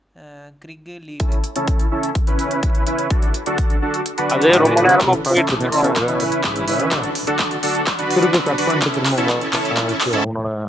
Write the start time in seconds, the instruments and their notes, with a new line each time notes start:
1.20 supersaw synth C#4 E4 A4, kick, closed hi-hat
1.32 closed hi-hat
1.44 closed hi-hat
1.56 supersaw synth C#4 E4 A4, closed hi-hat
1.68 kick, closed hi-hat
1.79 closed hi-hat
1.91 supersaw synth C#4 E4 A4
2.03 closed hi-hat
2.15 kick, closed hi-hat
2.27 supersaw synth C#4 E4 B4, closed hi-hat
2.39 closed hi-hat
2.51 closed hi-hat
2.63 supersaw synth C#4 E4 B4, kick, closed hi-hat
2.75 closed hi-hat
2.87 supersaw synth C#4 E4 B4, closed hi-hat
2.99 closed hi-hat
3.10 supersaw synth D4 F#4 A4, kick, closed hi-hat
3.22 closed hi-hat
3.34 closed hi-hat
3.46 supersaw synth D4 F#4 A4, closed hi-hat
3.58 kick, closed hi-hat
3.70 closed hi-hat
3.82 supersaw synth D4 F#4 A4
3.94 closed hi-hat
4.06 closed hi-hat
4.18 supersaw synth D4 F#4 B4, closed hi-hat
4.30 closed hi-hat
4.42 closed hi-hat
4.53 supersaw synth D4 F#4 B4, closed hi-hat
4.65 closed hi-hat
4.77 supersaw synth D4 F#4 B4, closed hi-hat
4.89 closed hi-hat
5.01 supersaw synth C#4 E4 A4, kick, clap, closed hi-hat
5.13 closed hi-hat
5.25 open hi-hat
5.37 supersaw synth C#4 E4 A4, closed hi-hat
5.49 kick, clap, closed hi-hat
5.60 closed hi-hat
5.72 supersaw synth C#4 E4 A4, open hi-hat
5.84 closed hi-hat
5.96 kick, clap, closed hi-hat
6.08 supersaw synth C#4 E4 B4, closed hi-hat
6.20 open hi-hat
6.32 closed hi-hat
6.44 supersaw synth C#4 E4 B4, kick, clap, closed hi-hat
6.56 closed hi-hat
6.68 supersaw synth C#4 E4 B4, open hi-hat
6.80 closed hi-hat
6.91 supersaw synth D4 F#4 A4, kick, clap, closed hi-hat
7.03 closed hi-hat
7.15 open hi-hat
7.27 supersaw synth D4 F#4 A4, closed hi-hat
7.39 kick, clap, closed hi-hat
7.51 closed hi-hat
7.63 supersaw synth D4 F#4 A4, open hi-hat
7.75 closed hi-hat
7.87 kick, clap, closed hi-hat
7.99 supersaw synth D4 F#4 B4, closed hi-hat
8.11 open hi-hat
8.23 closed hi-hat
8.34 supersaw synth D4 F#4 B4, kick, clap, closed hi-hat
8.46 closed hi-hat
8.58 supersaw synth D4 F#4 B4, open hi-hat
8.70 closed hi-hat
8.82 supersaw synth C#4 E4 A4, kick, clap, closed hi-hat
8.94 closed hi-hat
9.06 clap, open hi-hat
9.18 supersaw synth C#4 E4 A4, closed hi-hat
9.30 kick, clap, closed hi-hat
9.41 closed hi-hat
9.53 supersaw synth C#4 E4 A4, clap, open hi-hat
9.65 closed hi-hat
9.77 supersaw synth C#4 E4 A4, kick, clap, closed hi-hat
9.89 closed hi-hat
10.01 clap, open hi-hat
10.13 supersaw synth C#4 E4 A4, closed hi-hat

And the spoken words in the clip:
க்ரிக் லீவு அப்படின்னு சொல்லுது. அது அது ரொம்ப நேரமா போயிட்டு. ஓகே. திருப்பி கட் பண்ணிட்டு திரும்ப அவனோட